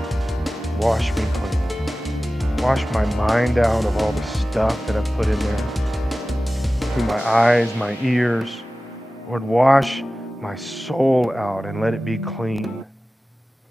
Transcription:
Already playing: D#3 G3 A#3 D4 F4 G4 A#4
0.03 snare
0.08 D#2 D#3 G3 A#3, kick, closed hi-hat, ride
0.13 D4 F4
0.19 snare
0.28 kick, closed hi-hat, ride
0.38 D#2
0.46 snare, closed hi-hat, ride
0.64 D#2, closed hi-hat, ride
0.81 closed hi-hat, open hi-hat
0.91 D#2, ride
0.98 D#3 G3 A#3 D4 F4, kick, closed hi-hat, ride, high bongo
1.17 D2, snare, closed hi-hat, ride
1.26 kick
1.33 D3 F3 A3 C4 F4, closed hi-hat, ride, high bongo
1.44 snare
1.50 D2 D3 F3 A3, kick, closed hi-hat, ride
1.54 C4 D4
1.70 A4, closed hi-hat, ride
1.79 D2
1.88 snare, closed hi-hat, ride
1.97 snare
2.05 D2, snare, closed hi-hat, ride
2.23 F4, closed hi-hat, ride
2.32 D2
2.39 D3 F3 A3 C4 D4, kick, closed hi-hat, ride
2.58 D2 D4, snare, closed hi-hat, ride
2.75 D3 F3 A3 C4 D#4 F4, closed hi-hat, ride, high bongo
2.85 snare
2.91 D2 C3 F3 A3, kick, closed hi-hat, ride
2.95 C4 D5
3.03 snare
3.11 kick, closed hi-hat, ride
3.21 D2
3.29 snare, closed hi-hat, ride
3.46 D2, closed hi-hat, ride
3.64 F4, closed hi-hat, open hi-hat
3.73 D2, ride
3.80 D3 F3 A3 C4 D4, kick, closed hi-hat, ride
3.99 D2 D4, snare, closed hi-hat, ride
4.09 kick
4.16 D3 F3 A3 C4 D#4 F4, closed hi-hat, ride, high bongo
4.27 snare
4.32 C2 D#3 G3 A#3, kick, closed hi-hat, ride
4.36 C4 D5
4.52 closed hi-hat, ride
4.62 C2
4.69 snare, closed hi-hat, ride
4.79 snare
4.88 C2, snare, closed hi-hat, ride
5.05 closed hi-hat, ride
5.15 C2
5.22 D#3 G3 A#3 C4 D5, kick, snare, closed hi-hat, ride
5.32 snare, ride
5.36 snare, ride
5.41 C2, snare, closed hi-hat, ride
5.57 D#3 G3 A#3 C4 D#4, closed hi-hat, ride, high bongo
5.68 snare
5.73 C2 D#3 G3 A#3, kick, closed hi-hat, ride
5.77 C4 D5
5.85 snare
5.94 kick, closed hi-hat, ride
6.03 C2
6.11 snare, closed hi-hat, ride
6.29 C2, closed hi-hat, ride, high bongo
6.47 closed hi-hat, open hi-hat
6.56 C2, ride
6.64 kick, snare, closed hi-hat, ride
6.80 A#1 D#3 G3 A#3 C4 D4, snare, closed hi-hat, ride
6.90 D#3 G3 A#3 C4 D4, snare
6.98 D#3 G3 A#3 C4 D#4, snare, closed hi-hat, ride, high bongo
7.08 snare, ride
7.14 F3 A#3 C4 F4 D#5, downlifter
7.19 D#4 G4
8.41 high bongo
9.82 high bongo
9.97 D#3 F3 G3 A#3 D4 F4 D5
10.01 D#4 G4
11.24 high bongo
12.61 F3 A3 C4, high bongo
12.66 D4 A4

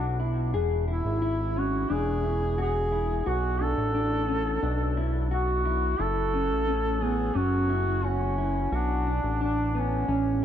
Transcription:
Already playing: B1 D4 F#4
0.20 E4
0.54 E1 G#4
0.88 E4
1.05 G#1
1.22 E4
1.56 C#4 F#4
1.90 E1 D4 G#4
2.24 E4
2.58 F#4 G#4
2.92 E4
3.21 G#4
3.26 B1 F#4
3.61 D4 A4
3.78 A1
3.94 D4
4.28 C#4
4.63 B1 D4
4.97 E4
5.31 F#4
5.65 E4
5.99 F#1 E4 A4
6.33 C#4
6.50 A1
6.68 C#4
7.02 B3 G#4
7.35 F#1 C#4 F#4
7.70 E4
8.04 C#4 F#4
8.38 E4
8.72 B1 D4 F#4
9.07 D4
9.24 A1
9.41 D4
9.75 B3 C#4
10.08 A1 C#4

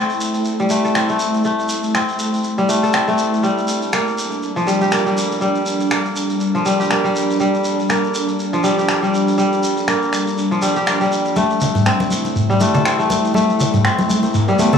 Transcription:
Already playing: G3 A3 C4 E4 A4
0.09 shekere
0.20 shekere
0.34 shekere
0.45 shekere
0.59 G3, shekere
0.70 A3, shekere
0.84 A4, shekere
0.95 C4, finger snap, shekere
1.09 A3, shekere
1.19 shekere
1.34 shekere
1.44 A3, shekere
1.59 shekere
1.69 shekere
1.83 shekere
1.95 C4, finger snap, shekere
2.08 shekere
2.19 shekere
2.33 shekere
2.44 shekere
2.58 G3, shekere
2.69 A3, shekere
2.83 A4, shekere
2.93 C4, finger snap, shekere
3.08 A3, shekere
3.18 shekere
3.33 shekere
3.43 G3 D4, shekere
3.58 shekere
3.68 shekere
3.82 shekere
3.93 A#3, finger snap, shekere
4.07 shekere
4.18 shekere
4.31 shekere
4.42 shekere
4.56 F3, shekere
4.67 G3, shekere
4.81 G4, shekere
4.92 A#3, finger snap, shekere
5.06 G3, shekere
5.18 shekere
5.31 shekere
5.41 G3, shekere
5.55 shekere
5.66 shekere
5.80 shekere
5.91 A#3, finger snap, shekere
6.06 shekere
6.16 shekere
6.30 shekere
6.40 shekere
6.55 F3, shekere
6.66 G3, shekere
6.80 G4, shekere
6.90 A#3, finger snap, shekere
7.04 G3, shekere
7.16 shekere
7.30 shekere
7.40 G3, shekere
7.54 shekere
7.64 shekere
7.79 shekere
7.89 A#3, finger snap, shekere
8.04 shekere
8.15 shekere
8.28 shekere
8.39 shekere
8.53 F3, shekere
8.64 G3, shekere
8.78 G4, shekere
8.88 A#3, finger snap, shekere
9.02 G3, shekere
9.14 shekere
9.28 shekere
9.38 G3, shekere
9.53 shekere
9.63 shekere
9.77 shekere
9.88 A#3, finger snap, shekere
10.02 shekere
10.13 finger snap, shekere
10.27 shekere
10.38 shekere
10.51 F3, shekere
10.62 G3, shekere
10.76 G4, shekere
10.87 A#3, finger snap, shekere
11.01 G3, shekere
11.12 shekere
11.25 shekere
11.36 A3 E4 A4, riser, muted conga, high conga, shekere
11.50 shekere
11.61 low conga, shekere
11.75 mid tom, muted conga, shekere
11.86 C4, finger snap, shekere
12.00 muted conga, high conga, shekere
12.11 high conga, shekere
12.25 muted conga, shekere
12.36 mid tom, shekere
12.50 G3, mid tom, shekere
12.60 A3, muted conga, shekere
12.74 A4, low conga, shekere
12.85 C4, finger snap, muted conga, shekere
12.99 A3, shekere
13.10 muted conga, high conga, shekere
13.24 shekere
13.34 A3, muted conga, high conga, shekere
13.49 shekere
13.60 low conga, shekere
13.74 mid tom, muted conga, shekere
13.85 C4, finger snap, shekere
13.98 muted conga, high conga, shekere
14.10 high conga, shekere
14.23 muted conga, shekere
14.34 mid tom, shekere
14.48 G3, shekere
14.59 A3, muted conga, high conga, shekere
14.73 A4, low conga, shekere

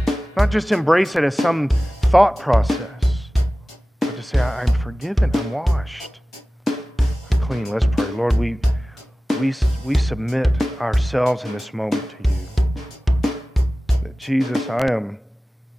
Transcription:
0.07 snare, closed hi-hat
0.39 kick, closed hi-hat
0.72 closed hi-hat
1.05 closed hi-hat
1.38 snare, closed hi-hat
1.70 kick, open hi-hat
2.03 kick, closed hi-hat
2.36 closed hi-hat
2.53 kick
2.69 snare, closed hi-hat
3.02 kick, closed hi-hat
3.35 kick, closed hi-hat
3.69 closed hi-hat
4.01 snare, closed hi-hat
4.34 kick, snare, open hi-hat
4.67 kick, closed hi-hat
5.01 closed hi-hat
5.18 kick
5.34 snare, closed hi-hat
5.67 kick, closed hi-hat
6.00 closed hi-hat
6.33 closed hi-hat
6.66 snare, closed hi-hat
6.99 kick, snare, open hi-hat
7.32 kick, closed hi-hat
7.50 snare
7.65 closed hi-hat
7.82 kick
7.97 snare, closed hi-hat
8.30 kick, closed hi-hat
8.64 kick, closed hi-hat
8.97 closed hi-hat
9.29 snare, closed hi-hat
9.62 kick, open hi-hat
9.94 kick, closed hi-hat
10.28 closed hi-hat
10.45 kick
10.60 snare, closed hi-hat
10.93 kick, closed hi-hat
11.26 closed hi-hat
11.44 snare
11.59 closed hi-hat
11.92 snare, closed hi-hat
12.25 kick, open hi-hat
12.57 kick, closed hi-hat
12.76 snare
12.91 closed hi-hat
13.07 kick
13.23 snare, closed hi-hat
13.56 kick, closed hi-hat
13.89 kick, closed hi-hat
14.22 closed hi-hat
14.39 snare
14.55 snare, closed hi-hat

